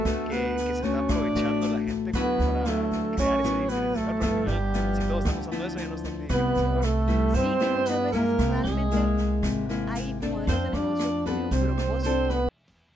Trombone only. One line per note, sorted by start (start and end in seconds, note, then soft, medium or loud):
0.00 0.35 A3 medium
0.33 0.86 B3 medium
0.84 1.13 C#4 medium
1.11 1.88 D4 medium
2.17 2.71 B3 medium
2.69 3.19 A3 medium
3.20 3.73 C#4 medium
3.71 3.99 B3 loud
3.97 4.49 A3 loud
4.48 5.52 G3 medium
6.32 6.86 B3 loud
6.85 7.38 A3 loud
7.36 7.89 C4 loud
7.88 8.13 B3 loud
8.15 8.62 A#3 medium
8.67 9.66 G#3 medium
10.49 10.79 C4 medium
10.77 11.27 D4 medium
11.29 11.56 B3 medium
11.55 12.05 C4 medium
12.05 12.33 C4 medium
12.32 12.49 B3 loud